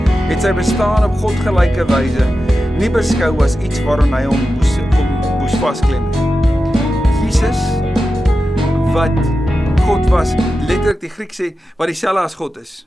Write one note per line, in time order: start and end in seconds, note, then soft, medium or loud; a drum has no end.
0.06 0.94 E1 medium
0.06 1.08 E3 medium
0.06 0.55 E3 medium
0.06 0.56 F#3 medium
0.06 1.08 G#3 medium
0.06 0.56 B3 medium
0.06 1.09 D#4 medium
0.06 0.55 D#4 medium
0.06 2.16 F#4 medium
0.06 1.09 F#4 medium
0.06 0.54 G#4 medium
0.06 kick loud
0.06 crash medium
0.36 0.54 A4 medium
0.36 0.54 C#5 medium
0.36 closed hi-hat medium
0.55 1.27 B3 soft
0.55 1.29 D#4 soft
0.55 1.30 G#4 soft
0.67 snare medium
0.67 closed hi-hat medium
0.96 1.85 F#1 medium
0.96 kick medium
0.96 closed hi-hat medium
1.27 1.56 F#3 medium
1.27 1.57 B3 medium
1.27 1.59 D#4 medium
1.27 1.60 G#4 medium
1.27 closed hi-hat medium
1.57 1.87 F#3 medium
1.57 1.88 B3 medium
1.57 1.89 D#4 medium
1.57 1.90 G#4 medium
1.57 1.76 B4 medium
1.57 1.75 D#5 medium
1.57 kick medium
1.57 closed hi-hat medium
1.88 2.13 E1 medium
1.88 2.17 F#3 medium
1.88 2.18 B3 medium
1.88 2.20 D#4 medium
1.88 2.06 G#4 medium
1.88 2.21 G#4 medium
1.88 2.06 C#5 medium
1.88 snare medium
1.88 closed hi-hat medium
2.07 closed hi-hat soft
2.18 2.43 D#1 medium
2.18 2.44 E3 medium
2.18 2.48 F#3 medium
2.18 2.45 G#3 medium
2.18 2.48 B3 medium
2.18 2.45 D#4 medium
2.18 2.49 D#4 medium
2.18 2.46 F#4 medium
2.18 2.49 G#4 medium
2.18 2.37 B4 soft
2.18 2.36 D#5 medium
2.18 kick medium
2.18 closed hi-hat medium
2.48 3.36 E1 medium
2.48 3.50 E3 medium
2.48 2.97 E3 medium
2.48 2.98 F#3 medium
2.48 2.98 B3 medium
2.48 3.51 D#4 medium
2.48 2.98 D#4 medium
2.48 3.52 F#4 medium
2.48 3.51 G#4 medium
2.48 2.78 G#4 medium
2.48 2.96 G#4 medium
2.48 2.78 B4 medium
2.48 kick medium
2.48 closed hi-hat medium
2.79 closed hi-hat medium
2.97 3.70 B3 soft
2.97 3.72 D#4 soft
2.97 3.73 G#4 soft
2.97 3.27 A4 medium
2.97 3.27 C#5 medium
3.09 snare medium
3.09 closed hi-hat medium
3.39 4.27 G#1 medium
3.39 3.58 G#4 medium
3.39 3.57 B4 medium
3.39 kick medium
3.39 snare soft
3.39 closed hi-hat medium
3.70 3.99 F#3 medium
3.70 4.00 B3 medium
3.70 4.01 D#4 medium
3.70 4.02 G#4 medium
3.70 closed hi-hat medium
4.00 4.29 F#3 medium
4.00 4.31 B3 medium
4.00 4.32 D#4 medium
4.00 4.33 G#4 medium
4.00 kick medium
4.00 closed hi-hat medium
4.30 4.56 G#1 medium
4.30 4.61 F#3 medium
4.30 4.62 B3 medium
4.30 4.62 D#4 medium
4.30 4.63 G#4 medium
4.30 snare medium
4.30 closed hi-hat medium
4.60 5.59 F#1 medium
4.60 4.92 C#3 medium
4.60 5.63 E3 medium
4.60 4.92 E3 medium
4.60 5.63 A#3 medium
4.60 4.93 A#3 medium
4.60 5.64 D#4 medium
4.60 5.64 G#4 medium
4.60 kick medium
4.60 closed hi-hat medium
4.65 4.93 D#4 medium
4.92 5.40 F#2 medium
4.92 5.41 C#3 medium
4.92 5.41 E3 medium
4.92 5.41 A#3 medium
4.92 5.39 D#4 medium
4.92 5.83 F#4 medium
4.92 kick medium
4.92 closed hi-hat medium
5.22 5.40 A#4 medium
5.22 5.40 C#5 medium
5.22 closed hi-hat medium
5.40 6.14 E3 soft
5.40 6.14 A#3 soft
5.40 6.16 D#4 soft
5.53 snare loud
5.53 closed hi-hat medium
5.82 6.70 F#1 medium
5.82 6.14 G#4 medium
5.82 kick medium
5.82 snare soft
5.82 closed hi-hat medium
6.13 6.42 C#3 medium
6.13 6.44 E3 medium
6.13 6.45 A#3 medium
6.13 6.74 E4 medium
6.13 closed hi-hat medium
6.43 6.74 E3 medium
6.43 6.75 A#3 medium
6.43 6.61 C#5 medium
6.43 6.61 E5 medium
6.43 kick medium
6.43 closed hi-hat medium
6.74 6.98 G#1 medium
6.74 7.02 C#3 medium
6.74 7.04 E3 medium
6.74 7.05 A#3 medium
6.74 7.20 D#4 medium
6.74 7.06 D#4 medium
6.74 6.92 A#4 medium
6.74 6.91 C#5 medium
6.74 snare medium
6.74 closed hi-hat medium
6.92 closed hi-hat soft
7.03 7.29 F1 medium
7.03 7.34 C#3 medium
7.03 7.30 E3 medium
7.03 7.34 E3 medium
7.03 7.30 A#3 medium
7.03 7.35 A#3 medium
7.03 7.31 D#4 medium
7.03 7.31 G#4 medium
7.03 7.22 C#5 soft
7.03 7.22 E5 medium
7.03 kick medium
7.03 closed hi-hat medium
7.07 7.36 D#4 medium
7.34 8.22 F#1 medium
7.34 7.83 F#2 medium
7.34 7.83 C#3 medium
7.34 8.36 E3 medium
7.34 7.84 E3 medium
7.34 8.37 A#3 medium
7.34 7.84 A#3 medium
7.34 8.37 D#4 medium
7.34 7.82 D#4 medium
7.34 7.64 F#4 medium
7.34 8.27 F#4 medium
7.34 8.37 G#4 medium
7.34 7.63 A#4 medium
7.34 kick loud
7.34 closed hi-hat medium
7.65 closed hi-hat medium
7.83 8.57 A#3 soft
7.83 8.59 D#4 soft
7.83 8.12 A#4 medium
7.83 8.12 C#5 medium
7.87 8.57 E3 soft
7.95 snare medium
7.95 closed hi-hat medium
8.14 closed hi-hat soft
8.25 9.17 F#1 medium
8.25 8.43 F#4 medium
8.25 8.58 G#4 medium
8.25 8.43 A#4 medium
8.25 kick medium
8.25 closed hi-hat medium
8.56 8.85 C#3 medium
8.56 8.86 E3 medium
8.56 8.87 A#3 medium
8.56 9.16 E4 medium
8.56 snare soft
8.86 9.15 C#3 soft
8.86 9.16 E3 medium
8.86 9.17 A#3 medium
8.86 high tom medium
9.05 high tom medium
9.16 9.47 A#1 medium
9.16 9.45 C#3 medium
9.16 9.47 E3 medium
9.16 9.48 A#3 medium
9.16 9.44 D#4 medium
9.16 mid tom medium
9.46 9.72 D#1 medium
9.46 9.77 C#3 medium
9.46 9.73 E3 medium
9.46 9.76 E3 medium
9.46 9.73 A#3 medium
9.46 9.78 A#3 medium
9.46 9.74 D#4 medium
9.46 9.78 D#4 medium
9.46 9.74 G#4 medium
9.46 floor tom medium
9.66 floor tom medium
9.77 10.65 E1 medium
9.77 10.79 E3 medium
9.77 10.26 E3 medium
9.77 10.27 F#3 medium
9.77 10.80 G#3 medium
9.77 10.27 B3 medium
9.77 10.80 D#4 medium
9.77 10.27 D#4 medium
9.77 10.65 F#4 medium
9.77 10.80 F#4 medium
9.77 10.91 G#4 medium
9.77 10.25 G#4 medium
9.77 10.91 F#5 medium
9.77 10.91 D#6 medium
9.77 kick loud
9.77 closed hi-hat medium
10.08 kick medium
10.08 closed hi-hat medium
10.26 10.68 B3 soft
10.26 10.69 D#4 medium
10.26 10.69 G#4 soft
10.38 snare loud
10.38 closed hi-hat medium
10.68 10.91 F#1 medium
10.68 10.91 F#3 medium
10.68 10.91 B3 medium
10.68 10.91 G#4 loud
10.68 10.91 G#4 medium
10.68 snare soft
10.68 closed hi-hat medium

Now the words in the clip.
het sy bestaan op God gelyke wyse nie beskou as iets waaraan hy hom moes om moes vasklem nie. Jesus wat God was, letterlik die Griek sê wat dieselfde as God is.